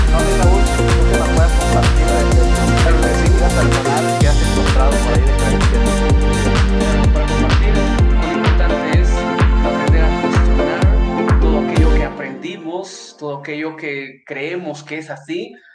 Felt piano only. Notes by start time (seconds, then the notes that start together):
Already playing: D#3 A#3 D#4 G4 A#4
0.18 A#2 A#3 D#4 G4 D#5
0.42 A#2 A#3 C4 F4 A#4
0.78 A#2 A#3 C4 F4 A#4
1.13 A#2 A#3 C4 F4 D5
1.72 A#2 A#3 C4 F4 A#4
2.07 A#2 A#3 C4 F4 D5
2.31 A#2 A#3 C4 F4 A#4
2.66 A#2 A#3 C4 F4 A#4
3.02 A#2 A#3 C4 F4 D5
3.61 A#2 A#3 C4 F4 A#4
3.85 A#2 A#3 C4 F4 G4
4.20 G2 A#3 D4 G4 A#4
4.55 G2 A#3 D4 G4 A#4
4.91 G2 A#3 D4 G4 D5
5.50 G2 A#3 D4 G4 A#4
5.85 G2 A#3 D4 G4 D5
6.09 G2 A#3 D4 G4 A#4
6.44 G2 A#3 D4 G4 A#4
6.80 G2 A#3 D4 G4 D5
7.39 G2 A#3 D4 G4 A#4
7.74 A#3 D4 G4 D5
7.98 A3 C4 F4 A4
8.33 A3 C4 F4 A4
8.69 A3 C4 F4 D5
9.28 A3 C4 F4 A4
9.63 A3 C4 F4 D5
9.87 A3 C4 F4 A4
10.22 A3 C4 F4 A4
10.58 A3 C4 F4 D5
11.17 A3 C4 F4 A4
11.41 A3 C4 F4 G4
11.75 A#3 D4 G4 A#4